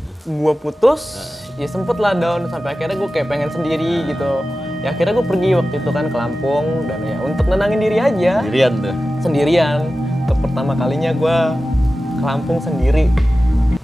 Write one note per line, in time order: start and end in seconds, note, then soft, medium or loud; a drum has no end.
0.16 13.77 C3 medium
0.16 11.74 D#5 medium
0.28 13.77 F3 medium
0.43 13.77 A#3 medium
1.18 13.77 D#4 medium
1.72 13.77 G5 medium
7.39 kick medium
10.28 kick loud
10.78 12.97 C4 medium
11.73 11.89 A#1 medium
12.81 13.50 A#1 medium
13.17 kick medium
13.17 cross-stick medium
13.53 13.70 A#1 medium